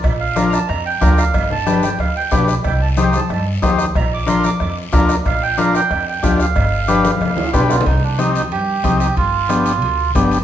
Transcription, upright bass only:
X:1
M:4/4
L:1/8
Q:1/4=184
K:Bb
V:1 name="Upright bass" clef=bass
B,,,4 F,,2 D,,2 | G,,,4 D,,2 =B,,,2 | C,,4 G,,2 E,,2 | B,,,4 F,,2 D,,2 |
B,,,4 F,,2 D,,2 | G,,,4 D,,2 =B,,,2 | [K:Cm] C,,4 G,,2 C,,2 | G,,,4 D,,2 G,,,2 |]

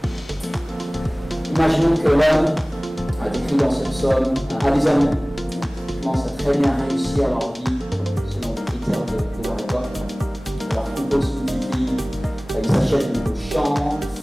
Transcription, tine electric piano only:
X:1
M:4/4
L:1/16
Q:"Swing 16ths" 1/4=118
K:Gm
V:1 name="Tine electric piano"
[F,B,CA] z2 [F,B,CA] z [F,B,CA]2 [F,B,CA]3 [F,B,CB]3 [F,B,CA]3 | [F,B,CA] z2 [F,B,CA] z [F,B,CA]2 [F,B,CA]3 [F,B,CB]3 [F,B,CA]3 | [F,B,CA] z2 [F,B,CA] z [F,B,CA]2 [F,B,CA]3 [F,B,CB]3 [F,B,CA]3 | [F,B,CA] z2 [F,B,CA] z [F,B,CA]2 [F,B,CA]3 z3 [F,B,CA]3 |
[G,B,EB] z2 [G,B,EB] z [G,B,EB]2 [G,B,EB]3 [G,B,Ec]3 [G,B,EB]3 | [G,B,EB] z2 [G,B,EB] z [G,B,EB]2 [G,B,EB]3 [G,B,Ec]3 [G,B,EB]3 | [G,B,EB] z2 [G,B,EB] z [G,B,EB]2 [G,B,EB]3 [G,B,Ec]3 [G,B,EB]3 |]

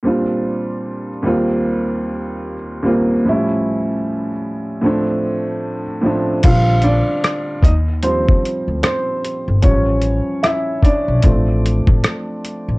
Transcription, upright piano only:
X:1
M:4/4
L:1/16
Q:"Swing 16ths" 1/4=75
K:Bb
V:1 name="Upright piano"
[B,,G,CDF]4- [B,,G,CDF] z [E,,G,B,CF]6 z2 [E,,G,B,CF]2 | [A,,F,G,^C=E]4- [A,,F,G,CE] z3 [A,,F,A,=CD]4 z2 [A,,F,A,CD]2 | [Ff]2 [Dd]4 [Ee]2 [Cc]4 [Cc]4 | ^c4 [=E=e]2 [Dd]8 z2 |]
V:2 name="Upright piano" clef=bass
z16 | z16 | [D,G,C]2 z6 [F,G,]6 z2 | [F,G,^C]6 z2 [F,A,=C]8 |]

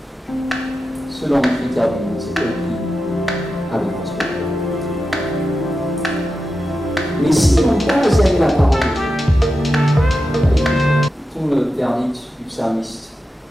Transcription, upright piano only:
X:1
M:4/4
L:1/16
Q:"Swing 16ths" 1/4=130
K:Dm
V:1 name="Upright piano"
z2 C8- C z4 z | z4 E8- E z3 | z4 F A c6 D4 | E8- E z3 F4- |
F2 z6 A8- | A z12 z A2 |]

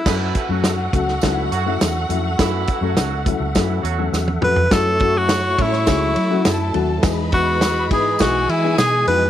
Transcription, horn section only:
X:1
M:4/4
L:1/16
Q:1/4=103
K:F#phr
V:1 name="Horn section"
[E,E]3 [F,F]3 z2 [E,E]2 [F,F]2 z4 | [E,E]3 [F,F]3 z2 [E,E]2 [F,F]2 z4 | [K:F#dor] z16 | z16 |]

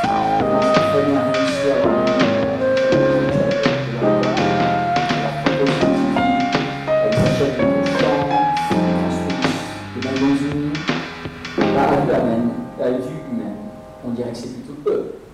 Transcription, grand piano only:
X:1
M:4/4
L:1/8
Q:"Swing 16ths" 1/4=83
K:Fm
V:1 name="Grand piano"
z [C,A,B,G] z3 [B,,C,A,B,F]3 | [E,CDF] z2 [F,A,EG] [F,A,EG] z2 c | e f2 e2 d c a- | a6- a z |
[F,A,EG]8 |]
V:2 name="Grand piano" clef=bass
z8 | z8 | [G,DF]4- [G,DF] [F,G,D] z2 | [F,G,E]3 z4 z |
z8 |]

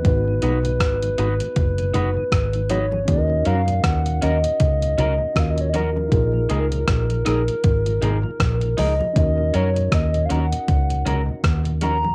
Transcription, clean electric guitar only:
X:1
M:4/4
L:1/8
Q:"Swing 16ths" 1/4=79
K:Ebm
V:1 name="Clean electric guitar"
z [EGc] z [EGc] z [EGc] z [EGc] | z [DGB] z [DGB] z [DGB] z [DGB] | z [EAB] z [EAB] z [EAB] z [EAB] | z [DGB] z [DGB] z [DGB] z [DGB] |]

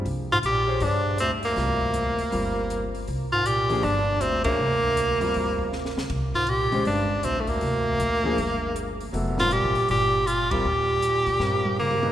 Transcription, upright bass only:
X:1
M:4/4
L:1/8
Q:"Swing" 1/4=159
K:Ebmix
V:1 name="Upright bass" clef=bass
C,,2 B,,,2 G,,4 | C,,3 z G,,,4 | C,,4 G,,,3 B,,, | C,,3 z G,,,3 D,, |
C,,3 z G,,,2 B,,,2 | C,,2 B,,,2 G,,,4 | F,,,2- (3F,,, G,,, B,,, G,,,4 | E,,3 B,, G,,4 |]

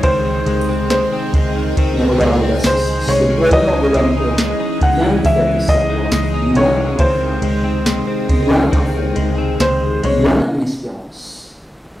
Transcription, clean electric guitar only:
X:1
M:4/4
L:1/16
Q:1/4=69
K:G#phr
V:1 name="Clean electric guitar" clef=bass
[D,^B,] D, G, B, G, B, G, D, [D,B,] D, G, B, G,2 G, D, | [E,D] E, G, D G, D G, E, E, E, G, D G, D G, E, | [D,^B,] D, G, B, G, B, G, D, [D,B,] D, G, B, G,2 G, D, |]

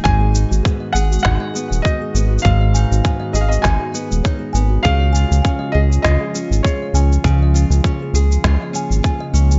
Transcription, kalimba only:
X:1
M:4/4
L:1/16
Q:"Swing 16ths" 1/4=100
K:G#dor
V:1 name="Kalimba"
F G G F G d g F g d G d F G G F | G d g F g d G d F G d G, c G g F | G d g E g d G E E G G E G d g E | g d G E E G G E G d g E g d G E |]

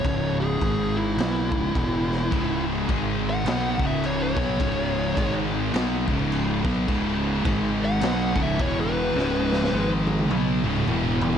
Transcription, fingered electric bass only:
X:1
M:4/4
L:1/8
Q:"Swing" 1/4=105
K:C#m
V:1 name="Fingered electric bass" clef=bass
C,,,2 G,,,2 B,,, C,,, E,,,2 | C,,,2 G,,,2 B,,, C,,,2 B,,, | C,,,2 G,,,2 B,,, C,,,2 B,,, | C,,,2 G,,,2 B,,, C,,, E,,,2 |
C,,,2 G,,,2 B,,, C,,, E,,,2 |]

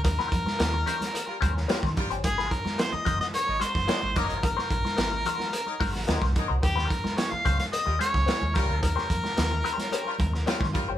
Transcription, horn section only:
X:1
M:4/4
L:1/16
Q:1/4=109
K:Eb
V:1 name="Horn section"
z8 z [G,FB] z2 [G,FB] z [G,FB]2 | z8 z [_G,EB] z2 [G,EB] z [G,EB]2 | z8 z [_G,EB] z2 [G,EB] z [G,EB]2 | z8 z [G,FB] z2 [G,FB] z [G,FB]2- |
[G,FB] z8 [G,FB] z2 [G,FB] z [G,FB]2 |]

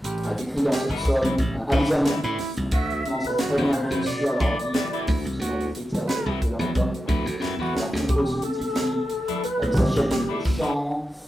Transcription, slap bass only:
X:1
M:4/4
L:1/16
Q:"Swing 16ths" 1/4=89
K:Em
V:1 name="Slap bass" clef=bass
A,,,2 z3 G,,, z C,, A,,, z A,, z2 A,, z C,, | D,,2 z3 E,, z F,, B,, z D, z3 D,, C,, | D,,2 z3 C,, z E,, C,, z D,, D,, F,, E,, z D,, | E,,,2 z6 z B,,, z A,,, G,,, z F,,, z |]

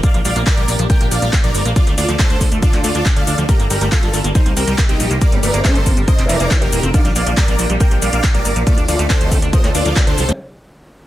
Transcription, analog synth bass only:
X:1
M:4/4
L:1/16
Q:1/4=139
K:Bb
V:1 name="Analog synth bass" clef=bass
z B,,, B,,, B,,, z B,,, B,,, B,,, z B,,, B,,, B,,, z B,,, G,,, B,,, | z D,, D,, D,, z D,, D,, D,, z D,, D,, D,, z D,, D,, D,, | z G,,, G,,, G,,, z G,,, G,,, G,,, z C,, C,, C,, z C,, B,,, C,, | z G,,, G,,, G,,, z G,,, G,,, G,,, z F,,, F,,, F,,, z F,,, E,,, F,,, |
z B,,, B,,, B,,, z B,,, B,,, B,,, z B,,, B,,, B,,, z B,,, G,,, B,,, | z D,, D,, D,, z D,, D,, D,, z D,, D,, D,, z D,, C,, D,, |]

